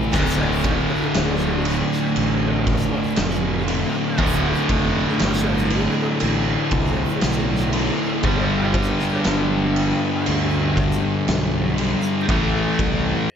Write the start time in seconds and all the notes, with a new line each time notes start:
Already playing: A2 E3 A3
0.13 D1 D2 A2, kick, crash, splash
0.17 D3
0.64 kick, ride
1.14 D1, snare, ride
1.65 ride
2.16 A1, ride
2.67 kick, ride
3.16 F1, snare, ride
3.68 D2 A2 D3, ride
4.18 D1 D2 A2, kick, ride
4.23 D3
4.69 F1, kick, ride
5.19 G1, snare, ride
5.70 ride
6.20 A1, ride
6.71 C2, kick, ride
7.21 B1, snare, ride
7.73 A2 D3, ride
7.77 D2
8.23 G1 G2 D3 G3, kick, ride
8.74 kick, ride
9.24 G1, snare, ride
9.76 ride
10.26 D2, ride
10.77 kick, ride
11.28 B1, snare, ride
11.78 G2 D3 G3, ride
12.28 A1 A2 E3 A3, kick, ride
12.79 C2, kick, ride